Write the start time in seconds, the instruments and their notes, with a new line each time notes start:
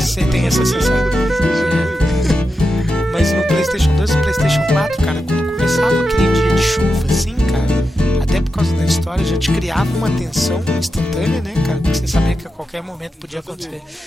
Already playing: upright bass A1
0.20 upright bass B1, steel-string acoustic guitar B2 F#3 A3 D4 F#4
0.50 steel-string acoustic guitar B2 F#3 A3 D4 F#4
0.54 clarinet F#4
0.73 clarinet A4
0.80 upright bass F#1, steel-string acoustic guitar B2 F#3 A3 D4 F#4
0.85 clarinet B4
1.11 steel-string acoustic guitar B2 F#3 A3 D4 F#4, clarinet A4
1.30 clarinet B4
1.39 upright bass E2, steel-string acoustic guitar E3 A3 D4 E4 A4
1.71 steel-string acoustic guitar E3 A3 D4 E4 A4
1.99 upright bass B1, steel-string acoustic guitar E3 A3 D4 E4 A4
2.29 steel-string acoustic guitar E3 A3 D4 E4 A4
2.58 upright bass A1, steel-string acoustic guitar E3 G3 C4 E4 A4
2.88 steel-string acoustic guitar E3 G3 C4 E4 A4, clarinet A4
3.18 upright bass E2, steel-string acoustic guitar E3 G3 C4 E4 A4, clarinet D5
3.49 steel-string acoustic guitar E3 G3 C4 E4 A4, clarinet C5
3.67 clarinet B4
3.78 upright bass D2, steel-string acoustic guitar D3 A3 C4 F#4 A4
4.08 steel-string acoustic guitar D3 A3 C4 F#4 A4, clarinet B4
4.37 upright bass A1, steel-string acoustic guitar D3 A3 C4 F#4 A4
4.42 clarinet E5
4.68 steel-string acoustic guitar D3 A3 C4 F#4 A4, clarinet D5
4.90 clarinet C5
4.98 upright bass E2, steel-string acoustic guitar E3 B3 D4 G#4
5.28 steel-string acoustic guitar E3 B3 D4 G#4, clarinet G#4
5.58 upright bass B1, steel-string acoustic guitar E3 B3 D4 G#4, clarinet B4
5.77 clarinet B4
5.89 steel-string acoustic guitar E3 B3 D4 G#4
6.07 clarinet A4
6.17 upright bass A1, steel-string acoustic guitar E3 G3 C4 E4 A4
6.50 steel-string acoustic guitar E3 G3 C4 E4 A4
6.77 upright bass E1, steel-string acoustic guitar E3 G3 C4 E4
6.81 steel-string acoustic guitar A4
7.08 steel-string acoustic guitar E3 G3 C4 E4 A4
7.37 upright bass B1, steel-string acoustic guitar B2 F3 A3 D4 A4
7.55 steel-string acoustic guitar A3 D4 A4
7.68 steel-string acoustic guitar B2 F3 A3 D4 A4
7.96 upright bass F1, steel-string acoustic guitar B2 F3 A3 D4
8.00 steel-string acoustic guitar A4
8.28 steel-string acoustic guitar B2 F3 A3 D4 A4
8.55 upright bass E2, steel-string acoustic guitar E3 A3 D4
8.60 steel-string acoustic guitar E4 A4
8.75 steel-string acoustic guitar D4 E4 A4
8.87 steel-string acoustic guitar E3 A3 D4 E4 A4
9.16 upright bass B1, steel-string acoustic guitar E3 A3 D4 E4 A4
9.47 steel-string acoustic guitar E3 A3 D4 E4 A4
9.75 upright bass B1, steel-string acoustic guitar B2 F3 A3 D4 A4
9.94 steel-string acoustic guitar A3 D4 A4
10.06 steel-string acoustic guitar B2 F3 A3 D4 A4
10.35 upright bass F2, steel-string acoustic guitar B2 F3 A3 D4 A4
10.67 steel-string acoustic guitar B2 F3 A3 D4 A4
10.95 upright bass E2, steel-string acoustic guitar E3 A3 D4 E4 A4
11.13 steel-string acoustic guitar D4 E4 A4
11.25 steel-string acoustic guitar E3 A3 D4 E4 A4
11.55 upright bass C2, steel-string acoustic guitar E3 A3 D4 E4 A4
11.84 upright bass B1, steel-string acoustic guitar E3 A3 D4 E4 A4
12.13 upright bass A1, steel-string acoustic guitar A2 E3 G3 C4 E4 A4